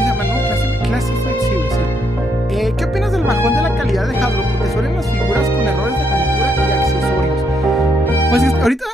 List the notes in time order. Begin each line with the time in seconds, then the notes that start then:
Already playing: A#1 A#2 A#3 D4 F4 G4 A#4 C5 G5
0.20 A#1 F5
0.35 A#3 D4 F4 C5
0.51 G#1
0.80 A#1 A#2 A#3 D4 F4 G#4 C5
1.26 A#3 D4 F4 C5
1.42 A#1
1.71 A#1 A#3 D4 F4 G#4
2.01 A#1
2.17 A#3 D4 F4 C5
2.32 A#1
2.62 A#1
2.77 A#3 D4 F4 C5
2.93 G#1
3.22 A#1 A#2 D3 G#3 A#3 D4 F4 A#4 G#5
3.53 A#1
3.69 G#3 D4 F4 A#4
3.84 A#1
4.14 A#1 G#3 D4 F4 G4 G5
4.44 A#1
4.60 G#3 D4 F4 A#4
4.74 A#1
5.05 A#1 F5
5.20 G#3 D4 F4 A#4
5.34 C2 C3 G3 C4 D#4 A#4 D#5
5.66 G5
5.96 C2
6.11 G3 C4 D#4 F4
6.26 C2
6.57 C2 G3 C4 D#4 A#4
6.86 C2
7.02 G3 C4 D#4 A#4
7.17 C2 A#5
7.48 C2 G5
7.63 G3 C4 D#4 G4 F5
7.78 D2
8.07 D#2 D#3 G3 A#3 D#4 A#4 G5
8.38 D#2
8.53 G3 A#3 D#4 F4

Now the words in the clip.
se llama, no? Classified, Series, sí. Eh, ¿Qué opinas del bajón de la calidad de Hadro? Porque suelen las figuras con errores de pintura y accesorios. Pues ahorita,